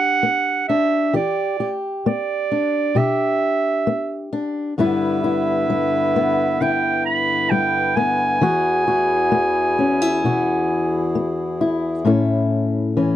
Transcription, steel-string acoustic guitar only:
Already playing: B2 D4 G4
0.23 B3
0.69 D4
1.13 E3 G4
1.60 G4
2.06 B3
2.51 D4
2.95 B2 G4
3.87 B3
4.33 D4
4.78 G2 G3 B3 E4
5.24 E4
5.70 G3
6.16 B3
6.61 D3 E4
7.51 G3
7.97 B3
8.41 E3 F#4
8.88 F#4
9.32 B3
9.79 C#4
10.02 E4
10.24 B2 F#4
11.15 B3
11.61 E4
12.05 A2 C#4 E4 A4
12.97 E3 C#4

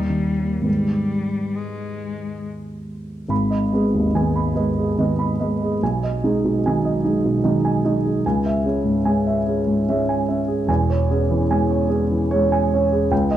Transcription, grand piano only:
Already playing: D#2
0.10 D#3
0.38 A#3
0.61 G#2 D#3 G#3 B3
3.28 G#1 G#2 B5
3.51 D#5
3.73 G#3 B3 G#4
3.94 D#2
4.15 D#3 G#3 B3 G#5
4.36 B5
4.56 G#3 B3 D#5
4.78 G#4
4.98 D#3 G#3 B3 D#5
5.19 B5
5.40 G#3 B3 D#5
5.62 G#4
5.83 B1 G#5
6.03 D#5
6.23 G#3 D#4 G#4
6.45 B2
6.66 D#3 G#3 D#4 G#5
6.85 D#5
7.04 G#3 D#4 G#4
7.25 B2
7.44 D#3 G#3 D#4 D#5
7.65 G#5
7.85 G#3 D#4 D#5
8.05 G#4
8.26 C#2 G#5
8.46 E5
8.65 C#4 G#4
8.85 G#2
9.05 G#3 C#4 G#5
9.27 E5
9.46 C#4 G#4
9.67 G#2
9.89 G#3 C#4 E5
10.09 G#5
10.28 C#4 E5
10.48 G#4
10.67 E1 E2 G#5
10.90 C#5
11.10 C#4 G#4
11.31 E3
11.50 G#3 C#4 G#5
11.70 C#5
11.89 C#4 G#4
12.12 E3
12.31 G#3 C#4 C#5
12.52 G#5
12.74 C#4 C#5
12.92 G#4
13.11 C#2 G5
13.31 D#5

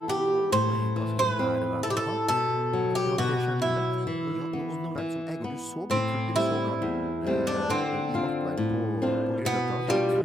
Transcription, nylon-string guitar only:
Already playing: E3
0.08 B3
0.52 A2
0.96 E3
1.39 C4
1.84 E4
2.29 B2
2.73 F#3
3.18 B2
3.63 F#3
4.07 E3
4.53 B3
4.98 E3
5.44 B3
5.90 A2
6.36 G3 A3 C4
6.82 E2
7.26 G3 A3 C4
7.70 D3
8.14 C4 D4 F4
8.57 A2
9.02 C4 D4 F4
9.45 B2
9.88 B3 D4 F4

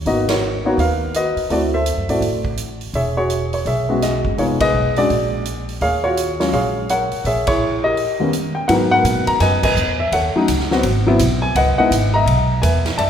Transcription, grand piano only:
0.06 A#3 B3 D#4 F#4 B4 D#5
0.30 F#4 A#4 C#5
0.65 A#3 B3 D#4 F#4 C#5
0.80 A#4 B4 F5
1.16 F#4 B4 D#5
1.50 A3 C4 E4 F#4 A4 D5
1.74 A4 C5 E5
2.09 A3 C4 E4 F#4 A4 D5
2.95 G#4 C#5 E5
3.17 F#4 G#4 C#5
3.54 C#5
3.67 G#4 C#5 E5
3.89 G#3 B3 C#4 F#4
4.03 F#4 G#4 D#5
4.38 G#3 B3 D#4 F4 G#4 C#5
4.61 G#4 B4 D#5
4.97 G#3 C#4 D4 F#4 G#4 D5
5.82 G#4 C#5 F5
6.04 F4 F#4 C#5
6.40 F#3 G#3 C#4 F4 C#5
6.53 G#4 C#5 F5
6.90 A#4 C#5 F#5
7.26 G#4 C#5 E5
7.48 E4 G#4 C#5
7.84 G4 A#4 D#5
8.20 D#2 G3 A#3 B3 C#4
8.55 G5
8.68 F#3 G#3 B3 D#4 A#4 B4 F#5
8.91 A#4 B4 F#5
9.27 A#5
9.41 B4 D#5 G#5
9.63 B4 D#5 G#5
10.00 E5
10.13 A4 C#5 F#5
10.36 F#3 A3 C#4 D#4
10.71 F#3 B3 C4 F#4
11.07 F#3 B3 C4 E4
11.42 G#5
11.56 B4 D#5 F#5
11.78 G#3 B3 D#4 E4 B4 D#5 F#5
12.14 D#5 E5 A#5
12.62 B4 E5 G#5
12.98 D5 E5 A5

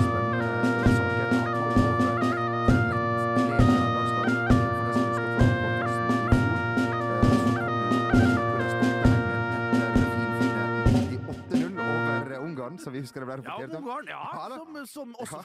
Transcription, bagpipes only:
Already playing: A#2 A#3 D5
0.33 C5
0.41 A#4
0.83 A#4 C5
1.46 D#5
1.53 D5
2.17 D#5 F5
2.32 F5
2.37 D#5
2.48 D5
2.53 D#5
2.70 F5
2.93 D5
3.52 F5
3.60 D#5
4.24 G5
4.28 F5
4.47 G5
4.51 D5
5.18 A#4
5.40 C5
5.82 F5
5.86 D5
6.28 F5
6.32 A#4
6.93 D#5
7.00 D5
7.56 G5
7.61 F5
7.68 D#5
8.10 F5 G5
8.20 G5
8.26 F5
8.37 D5
8.60 C5
9.04 A#4
11.77 A#2 A#3 A#4

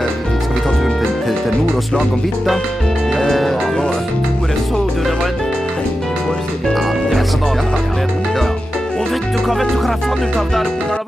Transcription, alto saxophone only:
Already playing: C5
0.24 A#4
0.41 A#4
1.05 C5
1.22 D5
2.48 C5
2.80 A4
2.95 A4
3.61 G4
3.78 F4
5.05 C5
5.39 A4
6.02 B4
6.65 C#5
7.45 A4
7.60 F#4
7.77 E4
7.93 F#4
8.25 A4
8.74 A4
8.90 F#4
9.06 E4
9.23 F#4
9.55 G#4
10.02 G#4
10.18 F#4
10.34 E4
10.49 F#4
10.82 G#4

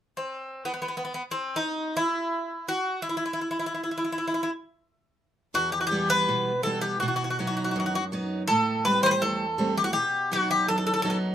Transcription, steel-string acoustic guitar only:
5.54 E2
5.91 E3 G3 B3
6.29 B2
6.65 E3 G3 B3
7.02 B2
7.39 F#3 B3 D#4
7.76 F#2
8.12 F#3 B3 D#4
8.50 A2
8.86 G3 A3 C4
9.22 E2
9.58 G3 A3 C4
9.95 B2
10.31 F#3 B3 D#4
10.69 F#2
11.05 F#3 B3 D#4

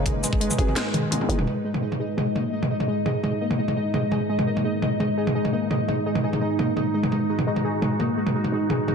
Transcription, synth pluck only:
0.06 G#3
0.23 G#3
0.41 G#3
0.58 G#4
0.76 G#3
0.93 D#3
1.11 G#3
1.29 D#3
1.47 G#3
1.64 G#3
1.82 G#3
2.00 G#4
2.17 G#3
2.35 A#3
2.53 G#3
2.70 G#3
2.88 G#3
3.06 G#4
3.23 G#3
3.41 A#3
3.59 G#3
3.77 G#3
3.94 G#3
4.12 G#4
4.29 G#3
4.47 A#3
4.64 G#3
4.82 G#3
5.00 G#3
5.18 G#4
5.35 G#3
5.53 A#3
5.71 G#3
5.88 G#3
6.06 G#3
6.24 G#4
6.41 G#3
6.59 A#3
6.76 G#3
6.94 G#3
7.12 G#3
7.30 G#3
7.47 G#3
7.65 G#4
7.82 G#3
7.99 A#3
8.17 G#3
8.35 G#3
8.52 G#3
8.70 G#4
8.88 G#3

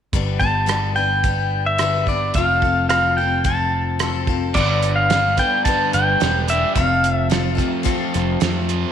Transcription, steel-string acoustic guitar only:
0.13 G2 D3 G3 B3 D4 B4
0.39 G3 B3 D4 B4
0.66 G2 D3 G3 B3 D4 B4
0.96 G3 B3 D4 B4
1.24 G3 B3 D4 B4
1.80 G2 D3 G3 B3 D4 B4
2.08 G3 B3 D4 B4
2.36 F3 C4 F4 A4
2.62 C4 F4 A4
2.90 F3 C4 F4 A4
3.18 C4 F4 A4
3.44 F3 C4 F4 A4
4.00 F3 C4 F4 A4
4.27 C4 F4 A4
4.55 G2 D3 G3 B3 D4 B4
5.10 G3 B3 D4 B4
5.37 G3 B3 D4 B4
5.66 G2 D3 G3 B3 D4 B4
6.20 G3 B3 D4 B4
6.48 G3 B3 D4 B4
6.75 F3 C4 F4 A4
7.29 F3 C4 F4 A4
7.55 C4 F4 A4
7.83 F3 C4 F4 A4
8.40 F3 C4 F4 A4

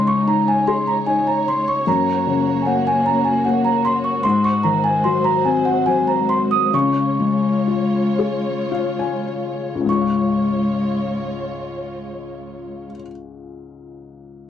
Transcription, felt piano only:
Already playing: C#3 G#3
0.27 D#4
0.68 G#4
1.07 D#4
1.87 F#2
2.27 C#3
2.66 A#3
3.06 C#4
3.46 A#3
4.25 G#2
4.64 D#3
5.05 F#3
5.45 C4
5.87 F#3
6.74 C#3
7.20 G#3
7.67 F4
8.19 G#4
8.71 F4 F5
8.99 G#5
9.76 C#2
9.81 G#2
9.86 G#3
9.91 F4
9.96 C#5
10.01 F5

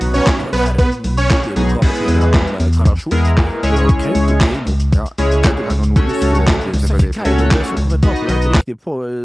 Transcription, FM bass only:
0.01 B1
0.53 B1
1.04 B1
1.56 B1
2.08 E2
2.60 E2
3.12 E2
3.63 C#2
4.15 C#2
4.67 C#2
5.18 C#2
5.70 C#2
6.22 C#2
6.74 C#2
7.25 C#2
7.77 C#2
8.29 B1

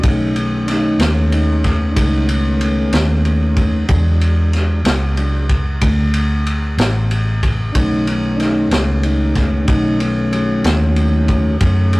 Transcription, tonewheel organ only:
0.01 D#3 A3 D4
0.05 C#4 D#4
0.38 B3
0.66 D4
0.71 D#4
1.01 B3
1.33 D#4
1.64 B3
1.90 D4
1.95 D#4
2.26 B3
2.59 B3
3.88 F#3 G#3 D4
5.17 F#3 G#3 D4
7.72 D#3 A3 C#4 D4
7.77 D#4
8.10 B3
8.36 D4
8.41 D#4
8.73 B3
9.04 D#4
9.37 B3
9.64 D4
9.69 D#4
10.01 B3
10.34 F#3 A3
11.61 D#3 A3 C#4
11.94 G#4

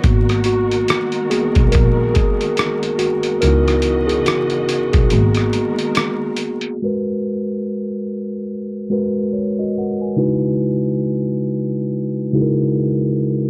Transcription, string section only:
Already playing: F#4
0.04 D#3 G#3 A#4
3.42 C#3 E3 F#4 D#5
5.11 D#3 G#3 A#4

